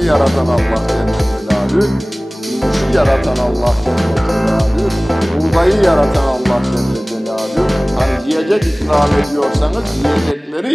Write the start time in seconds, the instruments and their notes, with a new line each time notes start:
Already playing: wobble bass A1, analog synth pad A3 E4 G4 A4
0.14 wobble bass E2, grand piano C4 E4 G4 A4, tambourine
0.26 snare, closed hi-hat, tambourine
0.46 tambourine
0.58 slap bass E2, grand piano C4 E4 G4 A4, kick, tambourine
0.76 wobble bass A1, closed hi-hat, tambourine
0.88 grand piano C4 E4 G4 A4, closed hi-hat, tambourine
1.07 grand piano C4 E4 G4 A4, tambourine
1.13 open hi-hat
1.19 grand piano C4 E4 G4 A4, kick, cross-stick, tambourine
1.38 tambourine
1.50 slap bass C2, snare, closed hi-hat, tambourine
1.69 closed hi-hat
1.81 tambourine
2.00 closed hi-hat, tambourine
2.12 closed hi-hat, tambourine
2.31 closed hi-hat, tambourine
2.43 open hi-hat, tambourine
2.61 wobble bass G1, grand piano C4 E4 G4 A4, tambourine
2.73 snare, closed hi-hat, tambourine
2.93 closed hi-hat, tambourine
3.05 slap bass E2, grand piano C4 E4 G4 D5, kick, tambourine
3.24 wobble bass A1, closed hi-hat, tambourine
3.36 closed hi-hat, tambourine
3.55 tambourine
3.66 kick, open hi-hat, tambourine
3.86 wobble bass E2, grand piano C4 E4 G4 A4, tambourine
3.97 snare, closed hi-hat, tambourine
4.16 slap bass A1, grand piano C4 E4 G4 A4, kick, cross-stick, closed hi-hat, tambourine
4.29 grand piano C4 E4 G4 C5, tambourine
4.47 closed hi-hat, tambourine
4.59 wobble bass A1, analog synth pad C5, kick, closed hi-hat, tambourine
4.78 closed hi-hat, tambourine
4.90 open hi-hat, tambourine
5.09 wobble bass E2, grand piano C4 E4 G4 A4, tambourine
5.21 snare, closed hi-hat, tambourine
5.40 tambourine
5.52 slap bass E2, grand piano C4 E4 G4 A4, kick, tambourine
5.71 wobble bass A1, closed hi-hat, tambourine
5.83 grand piano C4 E4 G4 A4, closed hi-hat, tambourine
6.02 grand piano C4 E4 G4 A4, tambourine
6.14 grand piano C4 E4 G4 A4, kick, cross-stick, open hi-hat, tambourine
6.33 tambourine
6.45 slap bass C2, snare, closed hi-hat, tambourine
6.64 closed hi-hat
6.66 closed hi-hat
6.72 closed hi-hat
6.77 tambourine
6.95 closed hi-hat, tambourine
7.07 closed hi-hat, tambourine
7.26 closed hi-hat, tambourine
7.38 open hi-hat, tambourine
7.57 wobble bass G1, grand piano C4 E4 G4 A4, tambourine
7.69 snare, closed hi-hat, tambourine
7.88 closed hi-hat, tambourine
8.00 slap bass E2, grand piano C4 E4 G4 D5, kick, tambourine
8.20 tambourine
8.31 closed hi-hat, tambourine
8.50 tambourine
8.62 kick, open hi-hat, tambourine
8.80 wobble bass D2, tambourine
8.93 grand piano C4 E4 G4 A4, snare, closed hi-hat, tambourine
8.97 snare, closed hi-hat
9.02 snare, closed hi-hat
9.07 closed hi-hat
9.11 slap bass D2, grand piano C4 E4 G4 A4, kick, cross-stick, snare, closed hi-hat, tambourine
9.13 snare
9.19 snare
9.24 tambourine
9.42 grand piano C4 E4 G4 A4, closed hi-hat, tambourine
9.54 wobble bass A1, analog synth pad D5, kick, closed hi-hat, tambourine
9.73 closed hi-hat, tambourine
9.85 open hi-hat, tambourine
10.04 wobble bass E2, grand piano C4 E4 G4 A4, tambourine
10.16 snare, tambourine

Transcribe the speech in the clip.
yaratan Allah Celle Celaluhu, gümüşü yaratan Allah Celle Celaluhu, buğdayı yaratan Allah Celle Celaluhu, hani yiyecek ikram ediyorsanız yiyecekleri